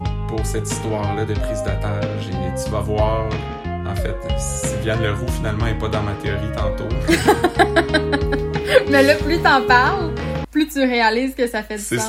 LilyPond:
<<
  \new Staff \with { instrumentName = "Soft synth lead" } { \time 4/4 \key ees \mixolydian \tempo 4 = 92 r4. g''8 ees''8. c''8. c''8 | r4. f''8 des''8. c''8. c''8 | r4. ees''8 c''8. bes'8. aes'8~ | aes'2.~ aes'8 c''8 | }
  \new Staff \with { instrumentName = "Clean electric guitar" } { \time 4/4 \key ees \mixolydian aes8 g'8 bes'8 g'8 c'8 bes'8 c'8 g'8 | r8 f'8 aes'8 f'4 aes'8 c'8 f'8 | ees8 des'8 aes'8 des'8 bes8 aes'8 bes8 des'8 | ees8 des'8 aes'8 des'8 bes8 aes'8 bes8 des'8 | }
  \new Staff \with { instrumentName = "Picked electric bass" } { \clef bass \time 4/4 \key ees \mixolydian aes,,8 aes,,4 g,,8. r16 aes,,4 c,8 | des,8 des,4 f,8. r16 des,8 c,8 des,8 | ees,8 ees,4 des,8. r16 ees,4 des,8 | ees,8 ees,4 g,8 f,16 ees,16 r16 des,8 c,16 ees,8 | }
  \new DrumStaff \with { instrumentName = "Drums" } \drummode { \time 4/4 <hh bd>8 <hh bd>8 <hh sn>16 sn16 hh8 <hh bd>8 <hh bd>8 <hh sn>8 hh8 | hh8 <hh bd>8 <hh sn>16 sn16 hh8 <hh bd>8 <hh bd>8 <hh sn>8 hh8 | <hh bd>8 <hh bd>8 <hh sn>16 sn16 hh8 <hh bd>8 <hh bd>8 <hh sn>8 hh8 | hh8 <hh bd>16 hh16 <hh sn>16 sn16 hh8 <hh bd sn>16 sn16 hh16 sn16 <hh sn>8 <hh sn>16 sn16 | }
>>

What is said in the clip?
pour cette histoire-là de prise d'otage. Et tu vas voir, en fait, Sylviane Leroux, finalement, est pas dans ma théorie tantôt. Mais là, plus t'en parles, plus tu réalises que ça fait du C'est sens.